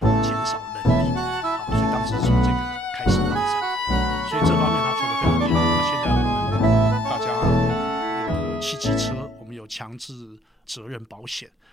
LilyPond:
<<
  \new Staff \with { instrumentName = "Violin" } { \time 4/4 \key a \major \tempo 4 = 109 a''1 | fis''2 b''2 | cis'''2 b''4 gis''4 | a''2 fis''4 e''4 |
e''8 r2. r8 | }
  \new Staff \with { instrumentName = "Bandoneon" } { \time 4/4 \key a \major a'4 r8 e''8 fis''8 e''8 a'8. b'16 | b'4 r8 fis''8 gis''8 fis''8 fis'8. a'16 | a'4 cis''8. d''16 d''4 gis'32 fis'32 gis'8 a'16 | e''8 b'16 cis''16 a'2 r4 |
a'8 r2. r8 | }
  \new Staff \with { instrumentName = "Bandoneon" } { \time 4/4 \key a \major a4 r8 e'8 fis'8 e'8 a8. b16 | b4 r8 fis'8 gis'8 fis'8 fis8. a16 | a4 cis'8. d'16 d'4 gis16 gis8 a16 | e'8 b16 cis'16 a2 r4 |
r1 | }
  \new Staff \with { instrumentName = "Clarinet" } { \time 4/4 \key a \major r1 | r1 | r1 | r2 cis'8 e'8 gis'4 |
e'8 r2. r8 | }
  \new Staff \with { instrumentName = "String section" } { \time 4/4 \key a \major <a b cis'>8 r4 <a b cis'>8 r4 <a b cis'>8 r8 | <a b d'>8 r4 <a b d'>8 r4 <a b d'>8 r8 | <a cis' e'>8 r4 <a cis' e'>8 <gis d' e'>8 r8 <gis d' e'>8 r8 | <a b cis'>8 r4 <a b cis'>8 r4 <gis d' e'>8 r8 |
<a b cis'>8 r2. r8 | }
  \new Staff \with { instrumentName = "Grand piano" } { \clef bass \time 4/4 \key a \major <a,, a, cis a b e'>8 r4 <e,, e, cis a b e'>8 r4 <a,, a, cis a b e'>8 r32 gis,,32 a,,32 bes,,32 | <b,, b, d a b fis'>8 r4 <fis,, fis, d a b fis'>8 r4 <b,, b, d a b fis'>8 r8 | <e, cis e a e'>8 r4 <e, cis e a e'>8 <e, d e gis b e'>8 r8 <b,, b, d gis b e'>8 r32 fis,,32 g,,32 gis,,32 | <a,, a, cis a b e'>8 r4 <e,, e, cis a b e'>8 r4 <e, d e gis b e'>8 r8 |
<a,, a b cis'>8 r2. r8 | }
  \new Staff \with { instrumentName = "Double bass" } { \clef bass \time 4/4 \key a \major a,,8 r4 e,,8 r4 a,,8 a,,8 | b,,8 r4 fis,,8 r4 b,,8 r8 | e,8 r4 e,8 e,8 r8 b,,8 g,,8 | a,,8 r4 e,,8 r4 e,8 r8 |
a,,8 r2. r8 | }
>>